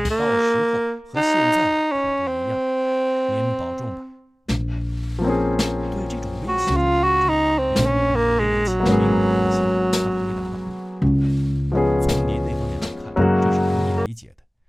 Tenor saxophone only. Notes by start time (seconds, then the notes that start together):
0.10 A#3
1.16 D#4
1.92 C#4
2.28 C4
6.48 F#4
6.77 F4
7.04 F#4
7.29 D#4
7.59 C4
7.86 C#4
8.16 A#3
8.39 G#3
8.68 F#3
13.97 A#3